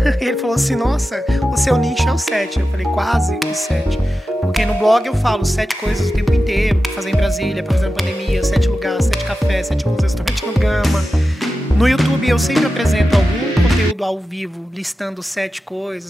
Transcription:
0.00 analog synth bass A#1, marimba C5
0.27 synth stab C#4 G#4 A#4, marimba A#4
0.56 analog synth bass C#2
0.71 synth stab C#4 G#4 A#4
0.85 analog synth bass A#1
1.13 marimba C#5
1.28 analog synth bass A#1, synth stab C#4 G#4 A#4
1.42 analog synth bass C2, marimba G#5
1.57 analog synth bass C#2
1.70 analog synth bass D#2, synth stab D#4 F#4 A#4, marimba F#5
1.99 analog synth bass D#2, marimba A#5
2.27 synth stab D#4 F#4 A#4, finger snap
2.56 analog synth bass C#2
2.84 analog synth bass D#2, synth stab D#4 F#4 A#4, marimba G#5
3.13 analog synth bass D#2, marimba F#5
3.28 synth stab D#4 F#4 G#4
3.42 analog synth bass D#3, marimba D#5, finger snap
3.70 analog synth bass D#2, marimba C#5
3.85 analog synth bass F1, synth stab D#4 F#4 A#4
3.99 analog synth bass F#1
4.27 synth stab F4 F#4 A#4, marimba D#5
4.43 analog synth bass F#2
4.56 analog synth bass F#1, marimba F5, finger snap
4.64 marimba D#5
4.71 marimba F5
4.85 synth stab F4 F#4 A#4, marimba F#5
5.13 analog synth bass G#1
5.28 synth stab F4 F#4 G#4
5.42 analog synth bass F#1
5.71 finger snap
5.85 analog synth bass F#1, synth stab F4 F#4 A#4
5.99 analog synth bass F#1, marimba G#4
6.14 analog synth bass F1
6.27 analog synth bass F#1, synth stab D#4 F#4 A#4, marimba A#4, kick
6.56 analog synth bass F#1
6.71 kick
6.84 synth stab D#4 F#4 A#4, finger snap
7.13 analog synth bass F#1, marimba D#5, kick
7.41 analog synth bass G#1, synth stab D#4 F#4 A#4
7.70 analog synth bass F#1, marimba C#5, kick
7.85 synth stab D#4 F#4 A#4
7.99 analog synth bass F#2, marimba C5, finger snap
8.28 analog synth bass F#1, marimba A#4
8.42 analog synth bass G#1, synth stab D#4 F#4 C#5
8.56 analog synth bass A#1, marimba A#4, kick
8.84 synth stab D4 G#4 A#4, marimba C5
9.00 analog synth bass A#2, kick
9.13 analog synth bass A#1, marimba D5, finger snap
9.42 synth stab D4 G#4 A#4, marimba D5, kick
9.70 analog synth bass D2
9.85 analog synth bass A#1, synth stab D4 G#4 C5
9.99 kick
10.14 analog synth bass A#1
10.28 analog synth bass G#1, finger snap
10.42 synth stab D4 G#4 A#4
10.56 analog synth bass A#1, marimba C5, kick
10.71 analog synth bass G#1
10.84 analog synth bass D#2, analog synth pad C#3 F#3 A#3 D#4, synth stab D#4 F#4 C#5, snare, crash, riser
11.13 analog synth bass D#2
11.41 synth stab D#4 F#4 G#4, snare
11.70 analog synth bass C#2, marimba F#5
11.99 analog synth bass D#2, synth stab D#4 F#4 C#5, snare
12.27 analog synth bass D#2, marimba F5
12.42 synth stab D#4 F#4 C#5
12.56 analog synth bass D#3, marimba D#5, snare
12.85 analog synth bass D#2, marimba D#5
13.00 analog synth bass D#2, synth stab D#4 F#4 D#5
13.13 analog synth bass F2, analog synth pad C3 F3 G#3 F4, marimba F5, kick, snare
13.42 synth stab F4 G#4 C5
13.57 analog synth bass F3, kick
13.70 analog synth bass F2, snare

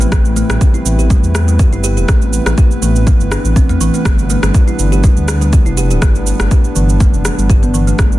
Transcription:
Already playing: analog synth pad A3 B3 C4 E4 B4
0.01 kalimba A3, shaker
0.12 detuned saw bass A1, kick, cross-stick, shaker
0.25 shaker
0.36 kalimba A3, shaker
0.50 detuned saw bass A1, kalimba G3, cross-stick, shaker
0.61 kalimba G4, kick, shaker
0.74 kalimba E4, shaker
0.86 detuned saw bass A1, shaker
0.99 kalimba G4, shaker
1.10 kalimba G3, kick, shaker
1.23 detuned saw bass E2, shaker
1.35 cross-stick, shaker
1.48 kalimba G3, shaker
1.59 kalimba G4, kick, shaker
1.72 detuned saw bass G1, kalimba E4, shaker
1.84 kalimba G4, shaker
1.97 detuned saw bass E1, kalimba G4, shaker
2.08 detuned saw bass A1, kalimba A3, kick, cross-stick, shaker
2.22 shaker
2.33 shaker
2.46 detuned saw bass A1, kalimba A3, cross-stick, shaker
2.58 kalimba G4, kick, shaker
2.71 shaker
2.82 detuned saw bass A1, kalimba E3, shaker
2.96 shaker
3.07 kalimba A3, kick, shaker
3.20 detuned saw bass G1, shaker
3.31 kalimba D4, cross-stick, shaker
3.45 detuned saw bass A1, shaker
3.56 kalimba C4, kick, shaker
3.69 detuned saw bass E2, kalimba A3, shaker
3.81 detuned saw bass A1, kalimba E3, shaker
3.94 kalimba A3, shaker
4.05 detuned saw bass G1, analog synth pad G3 D4, kalimba A3, kick, cross-stick, shaker
4.19 shaker
4.30 kalimba A3, shaker
4.43 detuned saw bass G1, kalimba G3, cross-stick, shaker
4.54 kalimba G4, kick, shaker
4.68 kalimba E4, shaker
4.79 detuned saw bass G1, shaker
4.92 kalimba G4, shaker
5.04 kalimba G3, kick, shaker
5.17 detuned saw bass D2, shaker
5.28 cross-stick, shaker
5.41 kalimba G3, shaker
5.53 kalimba G4, kick, shaker
5.66 detuned saw bass F1, kalimba E4, shaker
5.77 kalimba G4, shaker
5.91 detuned saw bass D1, kalimba G4, shaker
6.02 detuned saw bass G1, kalimba A3, kick, cross-stick, shaker
6.15 shaker
6.27 shaker
6.40 detuned saw bass G1, kalimba A3, cross-stick, shaker
6.51 kalimba G4, kick, shaker
6.65 shaker
6.76 detuned saw bass G1, kalimba E3, shaker
6.89 shaker
7.00 kalimba A3, kick, shaker
7.14 detuned saw bass F1, shaker
7.25 cross-stick, shaker
7.38 detuned saw bass G1, shaker
7.50 kalimba G4, kick, shaker
7.63 kalimba B3, shaker
7.74 kalimba E3, shaker
7.87 kalimba A3, shaker
7.99 detuned saw bass G1, kalimba A3, analog synth pad A4, kick, cross-stick, shaker
8.12 shaker

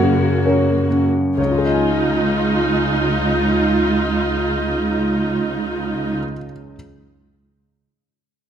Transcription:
Already playing: cello section F#2, grand piano F#2 C#4 A#4 C#5 F#5, viola section A#3 F#4
0.03 grand piano C#3
0.45 grand piano C#4 A#4 C#5
0.91 grand piano C#4
1.37 grand piano C#2 C#5, cello section C#2, viola section D#4 F4
1.45 grand piano C#3
1.51 grand piano F4
1.58 grand piano G#4
1.65 grand piano D#5
1.72 grand piano G#5

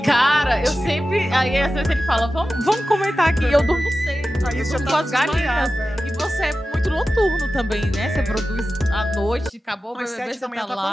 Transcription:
Already playing: grand piano A2 C#3 E3 A3 C#4, ambient pad A4 C#5
0.11 grand piano F#2, ambient pad F#3 F#4, flute A5
0.33 grand piano C#3
0.44 808-style bass A1
0.54 grand piano F#2
0.76 grand piano F#3, flute G#5
0.87 808-style bass F#2
0.98 grand piano F#2, flute A5
1.20 grand piano A3
1.30 flute G#5
1.41 grand piano F#2, flute F#5
1.52 808-style bass F#1
1.63 grand piano C#4
1.85 808-style bass C#2, ambient pad C#3 C#4 E4 G#4, flute G#6, kick, closed hi-hat
2.18 closed hi-hat
2.50 flute F#6, cross-stick, closed hi-hat
2.61 closed hi-hat
2.66 closed hi-hat
2.72 flute G#6, snare, closed hi-hat
2.77 closed hi-hat
3.04 flute E6, closed hi-hat
3.16 flute G#6
3.26 808-style bass C#2, kick
3.37 808-style bass C#2, kick, closed hi-hat
3.59 808-style bass D2, ambient pad D3 D4 F#4 B4, flute B6, kick, closed hi-hat
3.92 closed hi-hat
4.24 flute A6, cross-stick, closed hi-hat
4.35 808-style bass D2, kick, closed hi-hat
4.40 closed hi-hat
4.46 flute B6, closed hi-hat
4.51 closed hi-hat
4.78 flute G#6, closed hi-hat
4.89 flute F#6, snare
5.22 closed hi-hat
5.27 closed hi-hat
5.33 808-style bass A1, ambient pad A3 A4 C#5 E5, flute A6, kick, closed hi-hat
5.38 closed hi-hat
5.66 closed hi-hat
5.98 808-style bass E2, flute G#6, cross-stick, closed hi-hat
6.09 closed hi-hat
6.14 closed hi-hat
6.20 flute A6, snare, closed hi-hat
6.25 closed hi-hat
6.31 808-style bass A1
6.52 flute E6, closed hi-hat
6.64 flute G#6
6.74 808-style bass C#2, kick
6.85 808-style bass A1, kick, closed hi-hat
7.07 808-style bass F#1, ambient pad F#3 F#4, flute A6, kick, closed hi-hat
7.40 closed hi-hat
7.61 808-style bass A1
7.72 808-style bass F#1, flute G#6, cross-stick, closed hi-hat
7.83 808-style bass F#2, kick, closed hi-hat
7.94 flute A6, snare, closed hi-hat
8.15 808-style bass F#1, kick
8.26 flute G#6, closed hi-hat
8.37 flute F#6, snare
8.59 cross-stick
8.70 closed hi-hat
8.75 closed hi-hat
8.81 808-style bass C#2, ambient pad C#3 C#4 E4 G#4, soft synth lead E5, flute G#6, kick, closed hi-hat
8.86 closed hi-hat
9.14 closed hi-hat
9.46 soft synth lead C#5, flute F#6, cross-stick, closed hi-hat

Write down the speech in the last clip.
E, cara, eu sempre. Aí, às vezes, ele fala: vamos, vamos comentar aqui. Eu durmo cedo. Aí eu você durmo tá com as galinhas. E você é muito noturno também, né? Você É. produz à noite, acabou Mas sete da manhã tá tô lá.